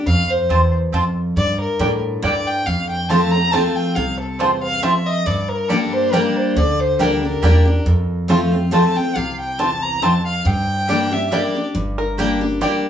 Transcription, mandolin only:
0.49 C4 F4 C5 A5
0.92 C4 F4 C5 A5
1.79 A#3 G4 D5 G5
2.22 A#3 G4 D5 G5
3.09 C4 F4 C5 A5
3.52 C4 F4 C5 A5
4.39 C4 F4 C5 A5
4.82 C4 F4 C5 A5
5.69 A#3 G4 D5 G5
6.12 A#3 G4 D5 G5
6.99 A#3 G4 D5 G5
7.42 A#3 G4 D5 G5
8.29 C4 F4 C5 A5
8.72 C4 F4 C5 A5
9.58 C4 F4 C5 A5
10.02 C4 F4 C5 A5
10.88 A#3 G4 D5 G5
11.31 A#3 G4 D5 G5
12.18 A#3 G4 D5 G5
12.61 A#3 G4 D5 G5

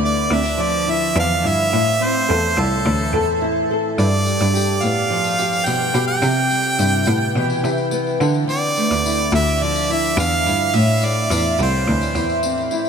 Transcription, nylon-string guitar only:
Already playing: D3 A3
0.01 E4
0.29 C4
0.43 D4
0.58 F3
0.87 E4
1.15 D4
1.43 E4
1.72 A2
2.00 C4
2.29 A4
2.57 E4
2.85 E3
3.13 A4
3.42 E4
3.71 A4
3.98 G2
4.26 G3
4.54 G4
4.82 B3
5.10 F3
5.39 G4
5.67 B3
5.95 G4
6.23 C3
6.51 G3
6.79 E4
7.07 B3
7.35 E3
7.63 E4
7.91 B3
8.20 D3
8.48 D3
8.77 A3
9.05 E4
9.33 D4
9.61 F3
9.90 E4
10.17 D4
10.46 E4
10.74 A2
11.03 A3
11.30 E4
11.60 C4
11.87 E3
12.15 E4
12.43 C4
12.71 E4

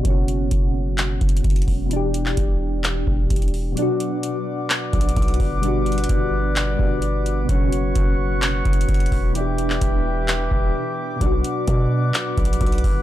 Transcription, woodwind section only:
3.77 B4 D5 F#5 D6
5.63 D5
7.49 C#5 F#5 C#6
9.35 B4 E5 G5 D6
11.21 B4 D5 F#5

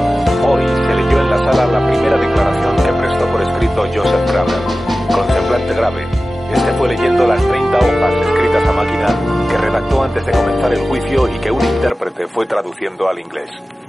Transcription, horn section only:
Already playing: G#3 D4
0.28 A3 C4 F4
1.53 A#3 E4 G4
2.79 A3 C4 F4
6.98 F4
7.40 G4
7.83 D4 A4
8.25 D4 A4
9.09 A3 D4 F4

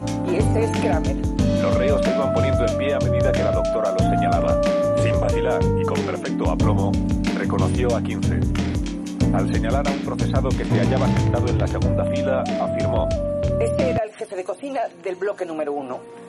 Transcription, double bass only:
Already playing: A1
0.40 G1
1.39 G1
2.23 F#1
2.37 F#1
3.02 E1
4.00 A#1
4.83 A1
4.98 A1
5.62 G1
6.61 G1
7.44 F#1
7.58 F#1
8.24 E1
9.21 A#1
10.05 A#1
10.20 A#1
10.71 A#2
10.85 A#1
11.03 C2
11.18 A1
11.50 F1
11.82 G1
12.66 F#1
12.80 F#1
13.44 E1

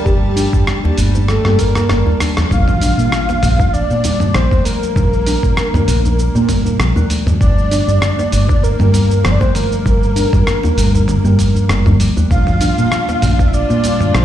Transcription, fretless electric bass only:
0.06 G1
0.53 G2
0.98 G1
1.45 G2
1.89 G1
2.51 A#1
2.98 A#2
3.43 A#1
3.90 A#2
4.35 A#1
4.96 A#1
5.43 A#2
5.88 A#1
6.35 A#2
6.79 A#1
7.41 G1
7.87 G2
8.33 G1
8.80 G2
9.24 G1
9.86 G1
10.33 G2
10.77 G1
11.24 G2
11.69 G1
12.31 A#1
12.78 A#2
13.23 A#1
13.70 A#2
14.14 A#1

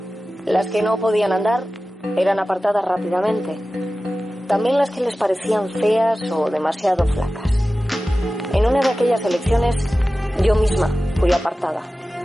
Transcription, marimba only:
Already playing: F#3 E4 A4
0.49 F#3 E4 A4
0.80 F#3 E4 A4
1.26 F#3 E4 A4
2.04 F#3 D4 B4
2.96 F#3 D4 B4
3.27 F#3 D4 B4
3.74 F#3 D4 B4
4.05 F#3 D4 B4
4.51 F#3 D4 B4
5.44 F#3 D4 B4
5.75 F#3 D4 B4
6.21 F#3 D4 B4
6.99 F#3 E4 A4
7.91 F#3 E4 A4
8.22 F#3 E4 A4
8.69 F#3 E4 A4
9.00 F#3 E4 A4
9.46 F#3 E4 A4
10.39 F#3 E4 A4
10.70 F#3 E4 A4
11.16 F#3 E4 A4

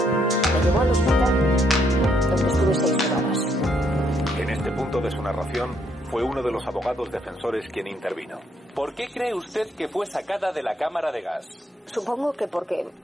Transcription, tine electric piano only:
Already playing: G#3 F4 A#4 C5
1.05 C3 C4 A#4
1.11 D#5
2.01 C3 C4 A#4
2.07 D#5
3.61 D3 C4 G#4
3.67 F5
4.57 D3 C4 G#4
4.62 F5
6.17 C3 C4 A#4
6.22 D#5
7.12 C3 C4 A#4
7.18 D#5
8.72 G#3 F4 A#4
8.78 C5
9.67 A#3 F4 G#4
9.73 D#5
10.51 A#3 F4 G#4 D5
10.96 A#3 F4 G#4 G5

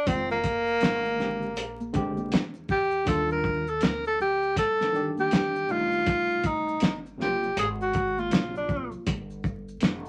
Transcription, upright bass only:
0.07 F1
0.82 G#1
1.57 A#1
2.32 E2
3.07 D#2
3.82 D2
4.57 G2
5.32 F2
6.07 A1
6.82 G1
7.57 G#1
8.32 A#1
8.93 muted upright bass stroke
9.07 G1
9.82 F1

